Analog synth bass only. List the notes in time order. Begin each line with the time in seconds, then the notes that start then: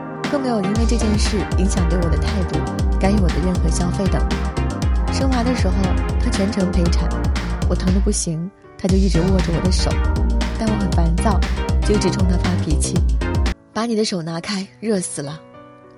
1.01 D#2
1.52 D#2
2.02 D#2
2.53 C2
2.67 G2
3.04 C2
3.55 C2
4.06 C2
4.57 C2
4.70 G2
5.08 F2
5.58 F2
6.09 F2
6.60 F2
6.74 C2
7.11 A#1
7.62 A#1
9.15 D#2
9.65 D#2
10.04 D#2
10.16 A#1
10.67 C2
10.81 C2
11.18 C2
11.69 C2
12.08 C2
12.19 G2
12.70 C2
12.84 C2
13.21 F2